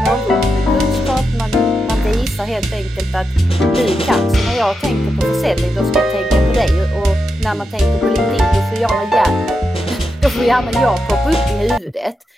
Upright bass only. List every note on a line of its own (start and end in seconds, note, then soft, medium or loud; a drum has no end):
0.05 0.41 A1 medium
0.42 0.78 G1 medium
0.79 1.15 F#1 medium
1.16 1.52 E1 medium
1.53 1.88 G#1 medium
1.90 2.25 G1 medium
2.26 2.62 G#1 medium
2.63 2.98 A#1 medium
3.00 3.35 C2 medium
3.36 3.72 F2 medium
3.73 4.09 E2 medium
4.10 4.46 G2 medium
4.47 4.83 F2 medium
4.84 5.19 D2 medium
5.20 5.56 C2 medium
5.57 5.93 A#1 medium
5.94 6.30 A1 medium
6.31 6.43 C2 medium
6.43 6.55 A1 soft
6.55 6.67 G1 medium
6.68 7.03 D2 medium
7.05 7.40 D#2 medium
7.42 7.77 G2 medium
7.79 8.00 D2 medium
8.02 muted upright bass stroke soft
8.16 8.28 A2 medium
8.28 8.40 G2 medium
8.40 8.51 F2 medium
8.52 8.88 G2 medium
8.89 9.24 F2 medium
9.25 9.47 F#2 medium
9.48 muted upright bass stroke soft
9.62 9.98 F2 medium
9.99 10.35 D#2 medium
10.36 10.48 C#2 medium
10.48 10.60 A#1 medium
10.60 10.72 G#1 medium
10.73 11.08 C2 medium
11.09 11.45 A#1 medium
11.46 11.78 G#1 medium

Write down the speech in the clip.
målgrupp med kunskap. Man, man visar helt enkelt att du kan. Så när jag tänker på försäljning då ska jag tänka på dig. Och när man mm. tänker på LinkedIn då får gärna, då får gärna jag poppa upp i huvudet.